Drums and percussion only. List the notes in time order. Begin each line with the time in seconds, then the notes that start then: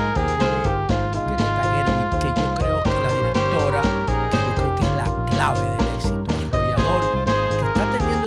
0.15 kick, closed hi-hat
0.28 closed hi-hat
0.40 snare, closed hi-hat
0.64 kick, closed hi-hat
0.89 kick, snare, closed hi-hat
1.13 closed hi-hat
1.38 snare, closed hi-hat
1.63 closed hi-hat
1.86 kick, snare, closed hi-hat
2.12 kick, closed hi-hat
2.36 snare, closed hi-hat
2.60 kick, closed hi-hat
2.85 kick, snare, closed hi-hat
3.09 closed hi-hat
3.34 snare, closed hi-hat
3.59 closed hi-hat
3.83 kick, snare, closed hi-hat
4.07 kick, closed hi-hat
4.32 snare, closed hi-hat
4.56 kick, closed hi-hat
4.82 kick, snare, closed hi-hat
5.05 kick, closed hi-hat
5.31 snare, closed hi-hat
5.55 closed hi-hat
5.79 kick, snare, closed hi-hat
5.93 snare
6.04 kick, closed hi-hat
6.29 snare, closed hi-hat
6.53 kick, closed hi-hat
6.78 kick, snare, closed hi-hat
7.02 closed hi-hat
7.27 snare, closed hi-hat
7.51 closed hi-hat
7.75 kick, snare, closed hi-hat
7.89 snare
8.00 kick, closed hi-hat
8.13 closed hi-hat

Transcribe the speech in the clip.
de Greta Gerwig, que yo creo que la directora, que yo creo que es la clave del éxito arrollador que está teniendo